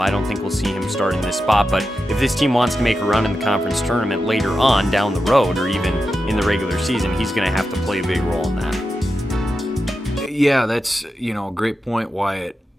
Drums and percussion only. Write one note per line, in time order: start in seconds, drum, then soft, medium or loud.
0.07 kick loud
0.07 closed hi-hat medium
0.07 shaker medium
0.25 shaker soft
0.36 closed hi-hat medium
0.53 kick loud
0.53 closed hi-hat medium
0.53 shaker medium
0.65 snare loud
0.65 clap medium
0.65 closed hi-hat medium
0.65 shaker medium
0.82 snare medium
0.82 shaker medium
0.94 closed hi-hat medium
1.11 kick medium
1.11 closed hi-hat soft
1.11 shaker medium
1.22 closed hi-hat medium
1.22 shaker medium
1.40 shaker soft
1.52 kick loud
1.52 closed hi-hat medium
1.69 closed hi-hat medium
1.69 shaker soft
1.80 snare loud
1.80 clap medium
1.80 closed hi-hat medium
1.80 shaker medium
1.97 kick medium
1.97 shaker soft
2.09 kick loud
2.09 open hi-hat medium
2.26 closed hi-hat medium
2.26 shaker soft
2.67 kick loud
2.67 snare loud
2.67 crash medium
3.13 kick loud
3.13 snare loud
3.71 kick loud
3.71 snare loud
4.40 kick loud
4.40 snare loud
4.40 crash medium
4.69 kick loud
4.69 closed hi-hat medium
4.69 crash loud
4.69 shaker medium
4.86 shaker soft
4.97 closed hi-hat medium
4.97 tambourine medium
5.15 kick loud
5.15 closed hi-hat medium
5.15 shaker medium
5.26 snare loud
5.26 clap medium
5.26 closed hi-hat medium
5.26 tambourine medium
5.26 shaker medium
5.43 snare medium
5.43 shaker medium
5.56 open hi-hat medium
5.56 tambourine medium
5.73 snare medium
5.73 closed hi-hat medium
5.73 shaker medium
5.84 kick loud
5.84 closed hi-hat medium
5.84 tambourine medium
5.84 shaker medium
6.01 shaker medium
6.13 kick loud
6.13 closed hi-hat medium
6.13 tambourine medium
6.30 kick loud
6.30 closed hi-hat medium
6.30 shaker soft
6.42 snare loud
6.42 clap medium
6.42 closed hi-hat medium
6.42 tambourine medium
6.42 shaker medium
6.59 shaker soft
6.71 open hi-hat medium
6.71 tambourine medium
6.88 closed hi-hat medium
6.88 shaker medium
6.99 kick loud
6.99 closed hi-hat medium
6.99 shaker medium
7.17 shaker medium
7.28 closed hi-hat medium
7.28 tambourine medium
7.46 closed hi-hat medium
7.46 shaker medium
7.57 snare loud
7.57 clap medium
7.57 closed hi-hat medium
7.57 tambourine medium
7.57 shaker medium
7.74 snare medium
7.74 shaker medium
7.86 open hi-hat medium
7.86 tambourine medium
8.03 snare medium
8.03 closed hi-hat medium
8.03 shaker medium
8.15 kick loud
8.15 closed hi-hat medium
8.15 tambourine medium
8.15 shaker medium
8.32 shaker medium
8.44 kick loud
8.44 closed hi-hat medium
8.44 tambourine medium
8.61 kick loud
8.61 closed hi-hat medium
8.61 shaker soft
8.72 snare loud
8.72 clap medium
8.72 closed hi-hat medium
8.72 tambourine loud
8.72 shaker medium
8.90 shaker medium
9.01 kick loud
9.01 open hi-hat medium
9.01 tambourine medium
9.19 closed hi-hat medium
9.19 shaker soft
9.30 kick loud
9.30 closed hi-hat medium
9.30 shaker medium
9.47 shaker medium
9.59 closed hi-hat medium
9.59 tambourine medium
9.76 kick loud
9.76 closed hi-hat medium
9.76 shaker medium
9.88 snare loud
9.88 clap medium
9.88 closed hi-hat medium
9.88 tambourine medium
9.88 shaker medium
10.05 snare medium
10.05 shaker medium
10.17 open hi-hat medium
10.17 tambourine medium